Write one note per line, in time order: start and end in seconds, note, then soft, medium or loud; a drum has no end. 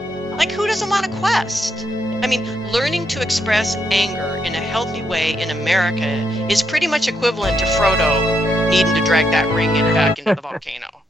0.00 1.08 F#1 soft
0.00 1.07 F#2 soft
0.00 1.14 F#2 soft
0.00 0.43 A3 soft
0.00 1.43 A3 soft
0.00 3.11 A3 soft
0.00 1.08 F#4 soft
0.00 0.30 G#4 soft
0.00 1.07 G#4 soft
0.00 1.14 G#4 soft
0.00 0.41 A4 soft
0.00 1.07 C#5 soft
0.00 1.07 F#5 soft
0.08 0.76 C#5 soft
0.08 0.64 C#5 soft
0.42 0.98 A3 soft
0.42 1.77 A4 soft
0.77 1.12 C#3 soft
0.77 1.14 C#5 soft
1.11 3.11 A1 soft
1.11 3.18 A2 soft
1.11 3.11 A2 soft
1.11 3.11 A4 soft
1.11 3.12 C5 soft
1.11 3.11 E5 soft
1.45 3.49 A3 soft
1.45 1.99 A3 soft
1.78 2.33 A4 soft
1.78 2.45 A4 soft
2.12 2.67 C5 soft
2.12 2.80 C5 soft
2.46 3.02 A3 soft
2.46 4.55 A4 soft
2.81 3.15 E3 soft
2.81 3.18 C5 soft
3.15 5.23 F#1 medium
3.15 5.30 F#2 soft
3.15 5.23 F#2 medium
3.15 5.24 F#2 soft
3.15 7.19 A3 medium
3.15 7.07 A3 medium
3.15 5.23 F#4 medium
3.15 5.23 G#4 medium
3.15 5.28 C#5 soft
3.15 5.27 F#5 medium
3.50 5.62 A3 soft
3.50 4.07 A3 soft
3.85 5.30 G#4 soft
3.85 4.42 G#4 soft
4.20 4.90 C#5 soft
4.20 4.78 C#5 soft
4.56 5.14 A3 soft
4.56 5.98 A4 soft
4.91 5.28 C#3 soft
4.91 5.30 C#5 soft
5.27 7.23 A1 soft
5.27 7.41 A2 soft
5.27 7.23 A2 soft
5.27 7.40 A2 soft
5.27 7.19 A4 soft
5.27 7.07 C5 soft
5.27 7.23 C5 soft
5.27 7.20 E5 soft
5.64 8.11 A3 soft
5.64 6.22 A3 soft
6.00 6.70 A4 soft
6.00 6.58 A4 soft
6.35 7.06 C5 soft
6.35 6.93 C5 soft
6.71 7.29 A3 soft
6.71 8.45 A4 soft
7.07 7.43 E3 soft
7.07 7.46 C5 soft
7.43 10.15 A1 medium
7.43 9.49 A2 medium
7.43 10.15 A2 medium
7.43 9.46 A2 medium
7.43 10.15 C#4 medium
7.43 10.15 A4 medium
7.43 8.43 C#5 medium
7.43 8.47 E5 medium
7.43 8.43 E5 medium
7.43 8.43 E6 medium
7.43 concert bass drum medium
7.43 crash medium
7.77 9.83 E3 medium
7.77 8.33 A3 soft
8.12 10.15 A3 soft
8.12 8.68 A4 soft
8.45 9.14 A4 soft
8.45 9.49 C#5 medium
8.45 9.50 C#5 medium
8.45 9.02 C#5 medium
8.45 8.80 E5 medium
8.45 9.50 C#6 medium
8.80 9.37 A4 medium
8.80 9.15 C#5 medium
8.80 10.15 C#5 soft
9.15 9.71 A3 soft
9.15 10.15 A4 soft
9.15 9.50 A4 medium
9.50 10.15 A2 medium
9.50 10.04 B4 medium
9.50 10.01 B4 medium
9.50 10.15 E5 medium
9.50 10.02 B5 medium
9.85 10.15 E3 soft
9.85 10.15 E3 medium
10.02 10.15 G#4 medium
10.02 10.15 G#5 medium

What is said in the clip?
like, who doesn't want a quest? I mean, learning to express anger in a healthy way in America is pretty much equivalent to Frodo needing to drag that ring back into the volcano.